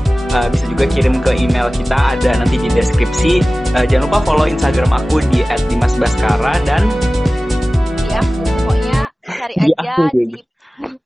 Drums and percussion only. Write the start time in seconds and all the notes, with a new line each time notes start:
0.05 kick, closed hi-hat, cabasa
0.18 closed hi-hat, cabasa
0.30 closed hi-hat, cabasa
0.42 closed hi-hat, cabasa
0.53 kick, snare, closed hi-hat, cabasa
0.65 closed hi-hat, cabasa
0.78 snare, closed hi-hat, cabasa
0.90 closed hi-hat, cabasa
1.02 kick, closed hi-hat, cabasa
1.14 closed hi-hat, cabasa
1.26 closed hi-hat, cabasa
1.37 closed hi-hat, cabasa
1.50 kick, snare, closed hi-hat, cabasa
1.61 closed hi-hat, cabasa
1.73 closed hi-hat, cabasa
1.85 closed hi-hat, cabasa
1.98 kick, closed hi-hat, cabasa
2.09 closed hi-hat, cabasa
2.21 closed hi-hat, cabasa
2.33 closed hi-hat, cabasa
2.46 kick, snare, closed hi-hat, cabasa
2.58 closed hi-hat, cabasa
2.70 closed hi-hat, cabasa
2.81 closed hi-hat, cabasa
2.93 kick, closed hi-hat, cabasa
3.05 closed hi-hat, cabasa
3.18 closed hi-hat, cabasa
3.29 closed hi-hat, cabasa
3.41 kick, snare, closed hi-hat, cabasa
3.53 closed hi-hat, cabasa
3.65 closed hi-hat, cabasa
3.77 closed hi-hat, cabasa
3.89 kick, closed hi-hat, cabasa
4.01 closed hi-hat, cabasa
4.13 closed hi-hat, cabasa
4.25 closed hi-hat, cabasa
4.38 kick, snare, closed hi-hat, cabasa
4.49 closed hi-hat, cabasa
4.61 snare, closed hi-hat, cabasa
4.74 closed hi-hat, cabasa
4.85 kick, closed hi-hat, cabasa
4.98 closed hi-hat, cabasa
5.10 closed hi-hat, cabasa
5.21 closed hi-hat, cabasa
5.33 kick, snare, closed hi-hat, cabasa
5.45 closed hi-hat, cabasa
5.57 closed hi-hat, cabasa
5.70 closed hi-hat, cabasa
5.81 kick, closed hi-hat, cabasa
5.94 closed hi-hat, cabasa
6.06 closed hi-hat, cabasa
6.18 closed hi-hat, cabasa
6.29 kick, snare, closed hi-hat, cabasa
6.42 closed hi-hat, cabasa
6.54 closed hi-hat, cabasa
6.66 closed hi-hat, cabasa
6.78 kick, closed hi-hat, cabasa
6.90 closed hi-hat, cabasa
7.01 closed hi-hat, cabasa
7.14 closed hi-hat, cabasa
7.25 kick, snare, closed hi-hat, cabasa
7.37 closed hi-hat, cabasa
7.50 closed hi-hat, cabasa
7.62 closed hi-hat, cabasa
7.74 kick, closed hi-hat, cabasa
7.86 closed hi-hat, cabasa
7.98 closed hi-hat, cabasa
8.10 closed hi-hat, cabasa
8.21 kick, snare, closed hi-hat, cabasa
8.33 closed hi-hat, cabasa
8.45 snare, closed hi-hat, cabasa
8.59 closed hi-hat, cabasa
8.70 kick, closed hi-hat, cabasa
8.82 closed hi-hat, cabasa
8.93 closed hi-hat, high tom, cabasa